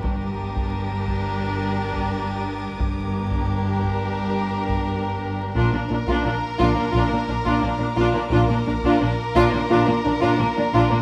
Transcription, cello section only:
X:1
M:4/4
L:1/16
Q:1/4=87
K:Glyd
V:1 name="Cello section" clef=bass
G,,16 | G,,16 | ^A,, A,, A,, A,, A,, z A,, A,, A,, A,, A,, A,, A,, A,, A,, A,, | ^A,, A,, A,, A,, A,, z A,, A,, A,, A,, A,, A,, A,, A,, A,, A,, |]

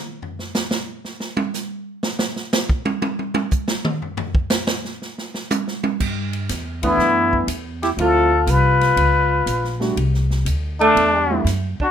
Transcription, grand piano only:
X:1
M:4/4
L:1/8
Q:"Swing" 1/4=121
K:G
V:1 name="Grand piano"
z8 | z8 | z8 | z3 [E,A,B,D]3 z2 |
[=F,A,CE] z6 [G,A,D^F] | z4 z [G,A,DE] z2 |]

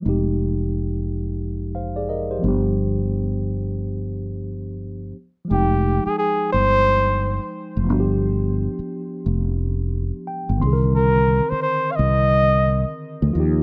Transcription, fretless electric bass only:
X:1
M:4/4
L:1/16
Q:"Swing 16ths" 1/4=88
K:Fdor
V:1 name="Fretless electric bass" clef=bass
F,,,12- F,,,2 G,,,2- | G,,,12- G,,,2 z2 | F,,,3 z3 G,,,4- G,,, z2 F,,, G,,,2- | G,,,3 z3 F,,,4- F,,, z2 G,,, C,,2- |
C,,3 z3 C,,4- C,, z2 D,, E,,2 |]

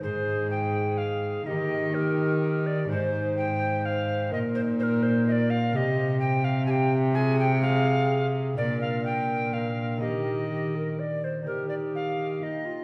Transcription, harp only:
X:1
M:3/4
L:1/8
Q:1/4=126
K:Eb
V:1 name="Harp"
[A,EA]6 | [B,EG]2 [B,EG]4 | [A,Ec]6 | [EB]4 [FB]2 |
[CG]4 [CG]2 | [A,CF]2 [A,CF]4 | [B,DF]4 [B,DF]2 | [B,EG]6 |
[B,EG]4 [B,EG]2 |]
V:2 name="Harp" clef=bass
A,,6 | E,6 | A,,6 | B,,6 |
C,6- | C,6 | B,,6 | E,6 |
E,6 |]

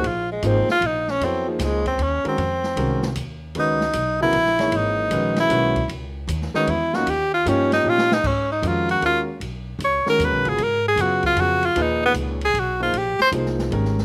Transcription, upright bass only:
X:1
M:3/4
L:1/8
Q:"Swing" 1/4=154
K:Dbmix
V:1 name="Upright bass" clef=bass
B,,,2 A,,, z B,,,2 | F,,2 D,,2 E,, z | F,,2 =C,,2 E,,2 | D,,2 C,,2 B,,,2 |
A,,,2 B,,,2 C,,2 | D,,2 E,, z _F,,2 | E,,2 =G,,2 B,,2 | [K:G#dor] G,,2 E,,2 D,,2 |
B,,,2 C,, z (3D,, B,,, G,,, | G,,2 F,,2 E,,2 | D,,2 C,,2 B,,,2 | A,,, z ^B,,,2 G,,,2 |]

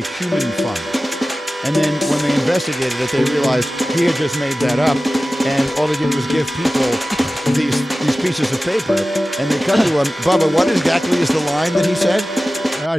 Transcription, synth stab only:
X:1
M:4/4
L:1/16
Q:1/4=168
K:Edor
V:1 name="Synth stab"
z3 [G,EFd]3 [G,EFd] z8 z | z3 [G,EFd]3 [G,EFd] z8 z | z3 [D,B,CA]3 [D,B,CA] z8 z | z3 [D,B,CA]3 [D,B,CA] z8 z |
z3 [D,B,CA]3 [D,B,CA] z8 z | z3 [D,B,CA]3 [D,B,CA] z8 z | z3 [G,EFd]3 [G,EFd] z8 z | z3 [G,EFd]3 [G,EFd] z8 z |
z3 [G,EFd]3 [G,EFd] z8 z |]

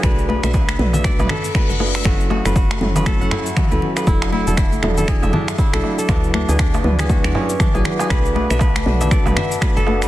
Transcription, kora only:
X:1
M:4/4
L:1/16
Q:"Swing 16ths" 1/4=119
K:Bdor
V:1 name="Kora"
B z B e B z2 e d B A z B f z e | F z F B F z2 B A f E z F B z B | E z E A E z2 A G e D z E A z A | D z D G D z2 G F d C z D G z G |
B z B e B z2 e d B e z B A z B |]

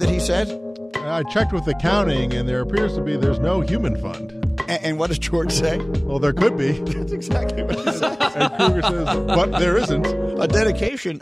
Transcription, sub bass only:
X:1
M:4/4
L:1/16
Q:"Swing 16ths" 1/4=66
K:Ab
V:1 name="Sub bass" clef=bass
B,,,2 z4 G,,,2 A,,,3 A,,,2 z =B,,,2- | =B,,,2 z4 =A,,,2 F,,,3 G,,, z2 _A,,, z | B,,,2 z4 G,,,2 A,,,3 A,,,2 z =B,,,2 |]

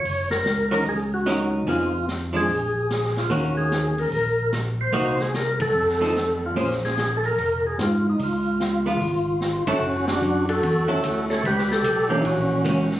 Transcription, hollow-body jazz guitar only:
X:1
M:4/4
L:1/8
Q:"Swing" 1/4=148
K:Db
V:1 name="Hollow-body jazz guitar"
z3 [G,DEB] z2 [G,DEB]2 | [F,_CEA] z2 [F,A,=D] z4 | [E,B,DG]3 z4 z | [B,EG] z4 [F,CE=A] z2 |
[B,DAc] z6 z | z3 [A,_CF] z3 [G,D=E=A] | [K:F#m] z4 z [F,CEA]3 | z3 [E,^A,C]3 [E,A,C] z |]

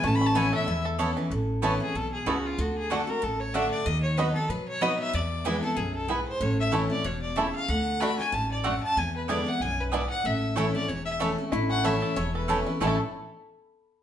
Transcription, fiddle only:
X:1
M:4/4
L:1/16
Q:"Swing" 1/4=188
K:A
V:1 name="Fiddle"
(3a2 b2 a2 g2 e4 z6 | z4 B2 G2 A2 G2 F2 =F2 | F2 G2 A2 _B2 A2 c2 e2 d2 | ^d2 c2 B2 A2 B2 c2 d2 e2 |
d6 A2 G2 A2 B2 =c2 | c2 e2 z2 d2 c2 d2 e2 =f2 | f4 b2 g2 a2 d2 f2 a2 | g2 B2 d2 f2 g2 B2 d2 f2 |
e6 d2 c2 e2 z4 | z2 f2 e4 c2 B4- B z | A2 z12 z2 |]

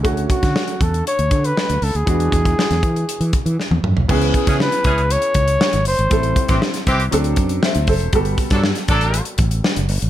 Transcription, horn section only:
X:1
M:4/4
L:1/16
Q:1/4=119
K:C#phr
V:1 name="Horn section"
z16 | z16 | z3 [E,CG] z2 [E,CG]2 z8 | z3 [E,=C=G] z2 [E,CG]2 z8 |
z3 [F,DA] z2 [F,DA]3 z6 z |]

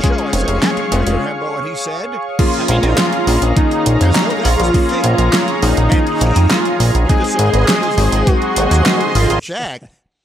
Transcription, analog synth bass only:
X:1
M:4/4
L:1/16
Q:1/4=102
K:Bbm
V:1 name="Analog synth bass" clef=bass
z2 F,,, F,,, z2 F,,, F,,, z8 | z2 B,,, B,,, z2 B,,, B,,, z2 B,,, F,, z2 B,,, B,,, | z2 B,,, B,,, z2 B,,, B,,, z2 B,,, F,, z2 B,,, B,,, | z2 A,,, A,,, z2 A,,, A,,, z2 A,,, E,, z2 A,,, A,,, |]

